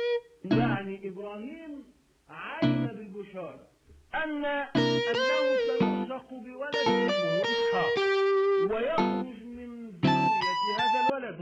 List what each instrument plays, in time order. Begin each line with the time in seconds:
Already playing: overdriven electric guitar A#4
0.51 clean electric guitar C3 A#3 D4 E4
2.62 clean electric guitar C3 A#3 D4 E4
4.75 clean electric guitar C3 A#3 D4 E4, overdriven electric guitar A#4
5.15 overdriven electric guitar C5
5.61 overdriven electric guitar A#4
5.81 clean electric guitar G3 B3 F4 A4
6.74 overdriven electric guitar A#4
6.86 clean electric guitar G3 B3 F4 A4
7.09 overdriven electric guitar D5
7.44 overdriven electric guitar A#4
7.97 overdriven electric guitar G4
8.98 clean electric guitar G3 B3 F4 A4
10.03 clean electric guitar D3 F#3 C4 E4
10.07 overdriven electric guitar A5
10.42 overdriven electric guitar B5
10.79 overdriven electric guitar A5